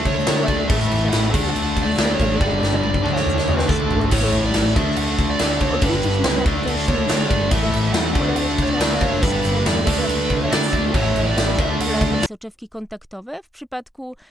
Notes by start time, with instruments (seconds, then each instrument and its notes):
Already playing: overdriven electric guitar D3 A3 D4
0.05 picked electric bass D2, lead electric guitar C#5, kick, crash
0.26 overdriven electric guitar D3 A3 D4, picked electric bass D3, snare, crash
0.46 picked electric bass D2, lead electric guitar D5, kick, crash
0.68 picked electric bass A1, overdriven electric guitar A2 E3 A3, lead electric guitar E5, kick, crash
0.91 picked electric bass A1, crash
1.09 lead electric guitar F#5, snare, crash
1.13 picked electric bass A1
1.31 picked electric bass D2, overdriven electric guitar D3 A3 D4, kick, crash
1.50 lead electric guitar F#5
1.56 picked electric bass D2, crash
1.76 picked electric bass D2, kick, crash
1.82 lead electric guitar D5
1.96 picked electric bass D2, overdriven electric guitar D3 A3 D4, snare, crash
2.14 lead electric guitar C#5
2.19 picked electric bass A1, kick, crash
2.37 picked electric bass G1, overdriven electric guitar G2 D3 G3, lead electric guitar D5, kick
2.51 high tom
2.62 picked electric bass G1, snare
2.73 high tom
2.81 picked electric bass G1, lead electric guitar D5, mid tom
2.94 kick
3.02 picked electric bass D2, overdriven electric guitar D3 A3 D4, mid tom
3.13 lead electric guitar C#5, snare
3.26 picked electric bass D2, mid tom
3.38 snare
3.48 picked electric bass D2, mid tom
3.57 lead electric guitar B4, snare
3.67 overdriven electric guitar D3 A3 D4, picked electric bass D3, lead electric guitar A4, kick
3.80 floor tom
3.91 picked electric bass G#1, floor tom
4.01 floor tom
4.09 picked electric bass A1, overdriven electric guitar A2 E3 A3, lead electric guitar C#5, kick, crash
4.32 picked electric bass A1, crash
4.46 lead electric guitar D5
4.54 picked electric bass A1, snare, crash
4.75 picked electric bass D2, overdriven electric guitar D3 A3 D4, lead electric guitar E5, kick, crash
4.96 picked electric bass D2, lead electric guitar F#5, crash
5.18 picked electric bass D2, kick, crash
5.30 lead electric guitar D5
5.39 picked electric bass D2, overdriven electric guitar D3 A3 D4, snare, crash
5.60 picked electric bass D2, lead electric guitar C#5, kick, crash
5.80 picked electric bass G1, overdriven electric guitar G2 D3 G3, kick, crash
5.85 lead electric guitar B4
6.03 picked electric bass G1, crash
6.24 picked electric bass C#2, snare, crash
6.45 picked electric bass D2, overdriven electric guitar D3 A3 D4, kick, crash
6.67 picked electric bass D2, crash
6.88 picked electric bass D2, lead electric guitar C#5, kick, crash
7.07 overdriven electric guitar D3 A3 D4, picked electric bass D3, snare, crash
7.29 picked electric bass G1, lead electric guitar D5, kick, crash
7.50 picked electric bass A1, overdriven electric guitar A2 E3 A3, lead electric guitar E5, kick, crash
7.73 picked electric bass A1, crash
7.94 picked electric bass E2, lead electric guitar F#5, snare, crash
8.13 picked electric bass D2, overdriven electric guitar D3 A3 D4, kick, crash
8.36 picked electric bass D2, lead electric guitar F#5, crash
8.58 picked electric bass D2, kick, crash
8.62 lead electric guitar C#5
8.70 lead electric guitar D5
8.78 picked electric bass D2, overdriven electric guitar D3 A3 D4, snare, crash
9.01 picked electric bass F#1, lead electric guitar C#5, kick, crash
9.20 picked electric bass G1, overdriven electric guitar G2 D3, lead electric guitar B4, kick, crash
9.24 overdriven electric guitar G3
9.45 picked electric bass G1, crash
9.66 picked electric bass E2, lead electric guitar D5, snare, crash
9.85 picked electric bass D2, overdriven electric guitar D3 A3 D4, kick, crash
9.99 lead electric guitar B4
10.09 picked electric bass D2, crash
10.30 picked electric bass D2, kick, crash
10.43 lead electric guitar C#5
10.49 overdriven electric guitar D3 A3 D4, picked electric bass D3, lead electric guitar D5, snare, crash
10.73 picked electric bass D2, kick, crash
10.93 picked electric bass A1, overdriven electric guitar A2 E3 A3, lead electric guitar C#5, kick, crash
11.16 picked electric bass A1, crash
11.27 lead electric guitar D5
11.37 picked electric bass A1, snare, crash
11.57 picked electric bass D2, overdriven electric guitar D3 A3 D4, lead electric guitar E5, kick, crash
11.80 picked electric bass D2, lead electric guitar F#5, crash
12.01 picked electric bass D2, kick, crash
12.14 lead electric guitar D5
12.21 picked electric bass D2, overdriven electric guitar D3 A3, crash